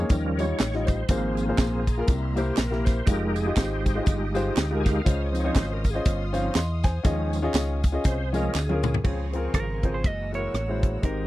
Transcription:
0.00 upright piano G#4 C#5
0.08 fingered electric bass D#2, upright piano D#3, tonewheel organ F3 G3 C#4 A#4, string section D#5 F5 G5, kick, closed hi-hat, tambourine
0.37 upright piano G3 D#4 F4 C#5, tonewheel organ C#5, closed hi-hat, tambourine
0.59 fingered electric bass A1, snare, clap, closed hi-hat, tambourine
0.73 upright piano G3 D#4 F4 D#5, snare
0.80 tonewheel organ C#5
0.85 tonewheel organ C5, kick, closed hi-hat, tambourine
1.08 fingered electric bass G#1, upright piano G#2 A#3 F4 G#4 C5, tonewheel organ F3 A#3 C4, string section F5 G#5 A#5 C6, kick, closed hi-hat, tambourine
1.35 tonewheel organ G#4, closed hi-hat, tambourine
1.48 upright piano A#3 F4 G#4 C5
1.57 fingered electric bass A#1, tonewheel organ G#4, kick, snare, clap, closed hi-hat, tambourine
1.87 kick, closed hi-hat, tambourine
1.97 upright piano A#3 F4 G#4 A#4
2.06 fingered electric bass C2, upright piano C3, tonewheel organ G3 A#3 E4, string section E5 G5, kick, closed hi-hat, tambourine
2.36 upright piano A#3 E4 G4 C5, tonewheel organ G4, closed hi-hat, tambourine
2.57 fingered electric bass A#1, tonewheel organ A#4, snare, clap, closed hi-hat, tambourine
2.71 upright piano A#3 E4 G4 A#4, snare
2.85 tonewheel organ C5, kick, snare, closed hi-hat, tambourine
3.06 fingered electric bass F1, tonewheel organ G#3 D#4 G4 A#4, upright piano G#3 F4 G4 D#5, string section D#5 F5 D#6, kick, closed hi-hat, tambourine
3.35 tonewheel organ G#4, closed hi-hat, tambourine
3.46 upright piano G#3 F4 G4 D#5
3.57 fingered electric bass G#1, tonewheel organ C5, kick, snare, clap, closed hi-hat, tambourine
3.86 kick, closed hi-hat, tambourine
3.95 upright piano G#3 F4 G4 D#5
4.06 fingered electric bass G1, kick, closed hi-hat, tambourine
4.34 upright piano G#3 F4 G4 C5, closed hi-hat, tambourine
4.57 fingered electric bass D2, snare, clap, closed hi-hat, tambourine
4.70 upright piano G#3 F4 G4 A#4
4.77 tonewheel organ G#5
4.83 tonewheel organ F5, kick, snare, closed hi-hat, tambourine
5.05 fingered electric bass C#2, upright piano C#3 C#4 F4 C5 D#5, string section C6, kick, closed hi-hat, tambourine
5.22 tonewheel organ C#5
5.32 tonewheel organ F3 C4 D#4, closed hi-hat, tambourine
5.39 tonewheel organ C#5
5.44 upright piano C#4 F4 C5 D#5
5.55 fingered electric bass G#1, tonewheel organ C5, kick, snare, clap, closed hi-hat, tambourine
5.73 tonewheel organ A#4
5.84 kick, closed hi-hat, tambourine
5.90 upright piano C#4, tonewheel organ G#4
5.94 upright piano F4 C5 D#5
6.05 fingered electric bass G1, tonewheel organ F4, kick, closed hi-hat, tambourine
6.33 tonewheel organ F3 C4 D#4, upright piano C#4 F4 C5 F5, closed hi-hat, tambourine
6.55 fingered electric bass E2, upright piano D#5 C6, snare, clap, closed hi-hat, tambourine
6.84 upright piano C5 G#5, kick, snare, closed hi-hat, tambourine
7.03 fingered electric bass D#2, upright piano D#3 C#4 F4 G#4 D#5, tonewheel organ F3 G#3 C#4, string section G#5, kick, closed hi-hat, tambourine
7.33 closed hi-hat, tambourine
7.42 upright piano C#4 F4 G#4 D#5
7.54 fingered electric bass C#2, snare, clap, closed hi-hat, tambourine
7.84 kick, closed hi-hat, tambourine
7.92 upright piano C#4 F4 G#4 D#5
8.04 fingered electric bass C2, tonewheel organ C5, kick, closed hi-hat, tambourine
8.33 tonewheel organ F3 G#3 C#4 A#4, upright piano C#4 F4 G#4 D#5, closed hi-hat, tambourine
8.55 fingered electric bass D2, tonewheel organ G#4, snare, clap, tambourine
8.69 upright piano C#4 F4 G#4 A#4, high tom
8.83 mid tom, tambourine
8.94 floor tom
9.04 fingered electric bass C#2, tonewheel organ C#3 F3 C4 G#4, upright piano C#3 C4 F4 G#4 C#5, string section F5 G#5 C6 C#6, kick, crash
9.33 upright piano C4 F4 G#4 A#4, closed hi-hat
9.54 fingered electric bass G#1, clean electric guitar A#4, kick, cross-stick, closed hi-hat
9.83 upright piano C4 F4 G#4 C5, kick, closed hi-hat
9.94 clean electric guitar C5
10.03 fingered electric bass F#1, tonewheel organ E3 G#3 A#3 F#4, clean electric guitar D#5, string section F#5 A#5 E6, kick, closed hi-hat
10.32 upright piano G#3 E4 F#4 A#4, clean electric guitar C#5, closed hi-hat
10.54 fingered electric bass A1, cross-stick, closed hi-hat
10.68 upright piano G#3 E4 F#4 C5
10.83 kick, cross-stick, closed hi-hat
11.02 fingered electric bass G#1, upright piano G#2 G#3 D#4 G4 C5, tonewheel organ D#3 C4 G4, clean electric guitar A#4, string section G5 C6 D#6, kick, closed hi-hat

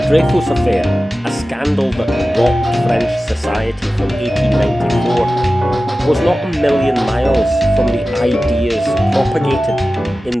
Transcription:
Already playing: bass clarinet G2, vibraphone D#5
0.02 upright bass C2, hi-hat pedal
0.18 bass clarinet A#2, grand piano D3 G3 C4 F4 A#4, vibraphone G5
0.28 upright bass D2, ride
0.45 bass clarinet A#2, grand piano D3 G3 C4 F4 G4, vibraphone F5
0.56 upright bass D#2, hi-hat pedal, ride
0.73 bass clarinet G2, vibraphone D#5, ride
0.83 upright bass G2, grand piano D3 G3 C4 F4 A#4, ride
1.11 upright bass A#2, hi-hat pedal, ride
1.27 grand piano D3 G3 C4 F4 A#4, ride
1.38 upright bass D#2
1.65 upright bass G2, hi-hat pedal, ride
1.81 ride
1.91 bass clarinet F2, upright bass A#2, ride
1.97 vibraphone D5
2.08 bass clarinet G2, grand piano D3 G3 C4 F4 A#4, kick, crash
2.12 vibraphone D#5
2.19 upright bass D#2, hi-hat pedal
2.34 bass clarinet A#2, snare, ride
2.39 vibraphone G5
2.46 upright bass D2, ride
2.62 bass clarinet A#2, vibraphone F5, snare
2.72 upright bass C2, grand piano C3 F3 A#3 D#4 G#4, hi-hat pedal, ride
2.89 bass clarinet G2, vibraphone D#5, ride
3.00 upright bass A#1, ride
3.28 upright bass D2, hi-hat pedal, ride
3.43 grand piano D#3 G#3 D4 G4 C5, ride
3.55 upright bass G1, ride
3.82 upright bass G#1, snare, hi-hat pedal, ride
3.98 grand piano D3 G3 C4 F4 G4, kick, ride
4.09 upright bass A#1, bass clarinet F2, vibraphone D5, ride
4.25 bass clarinet G2, vibraphone D#5, ride
4.35 upright bass C2, hi-hat pedal, ride
4.52 grand piano D3 G3 C4 F4 A#4, snare, ride
4.62 upright bass D2, bass clarinet A#2, ride
4.66 vibraphone F5
4.80 grand piano C3 F3 A#3 D#4 G#4
4.90 upright bass D#2, bass clarinet A#2, hi-hat pedal, ride
4.94 vibraphone G5
5.00 snare
5.06 bass clarinet B2, vibraphone G#5, snare, ride
5.17 upright bass E2, ride
5.26 snare
5.36 snare
5.43 upright bass F#2, hi-hat pedal, ride
5.61 grand piano G#3 C#4 D4 F#4 B4
5.71 upright bass G#2, snare
5.87 snare
5.98 bass clarinet E2, upright bass B2, vibraphone C#5, snare, hi-hat pedal
6.14 bass clarinet G2, grand piano E3 A3 D4 G4 B4, vibraphone D5, kick, crash
6.26 upright bass A2
6.52 upright bass D2, bass clarinet G2, hi-hat pedal, ride
6.56 vibraphone E5
6.69 grand piano F#3 B3 E4 A4 C#5, muted upright bass stroke, ride
6.80 upright bass A1, bass clarinet A2, vibraphone F#5
6.96 bass clarinet B2, vibraphone G5, snare, ride
7.07 upright bass B1, hi-hat pedal
7.23 bass clarinet G2, grand piano E3 A3 D4 G4 B4, vibraphone E5
7.34 upright bass D2, snare, ride
7.50 bass clarinet G2, vibraphone E5, kick
7.61 upright bass G1, hi-hat pedal, ride
7.76 bass clarinet G2, grand piano G3 C#4 F#4 B4 D5, vibraphone D5, ride
7.88 upright bass A1, ride
8.05 bass clarinet D2, vibraphone B4, snare
8.15 upright bass C#2, bass clarinet E2, vibraphone C#5, hi-hat pedal, ride
8.31 bass clarinet G2, grand piano D3 G3 C#4 F#4 A4, vibraphone D5, ride
8.42 upright bass D2, ride
8.59 kick
8.70 upright bass E2, bass clarinet G2, vibraphone E5, hi-hat pedal, ride
8.85 grand piano D3 G3 C#4 F#4 A4, ride
8.93 bass clarinet G2 A2, vibraphone F5, ride
8.98 upright bass G2, vibraphone F#5
9.12 bass clarinet B2, vibraphone G5, snare, ride
9.24 upright bass A2, hi-hat pedal
9.39 bass clarinet C#3, grand piano D3 G3 C#4 F#4 A4
9.44 vibraphone A5
9.50 upright bass D2, bass clarinet G2, vibraphone E5, ride
9.66 bass clarinet B2, vibraphone G5
9.78 upright bass F#2, hi-hat pedal, ride
9.94 grand piano E3 A3 D4 G4 B4, ride
10.05 upright bass G2, ride
10.15 upright bass E2
10.24 upright bass D2

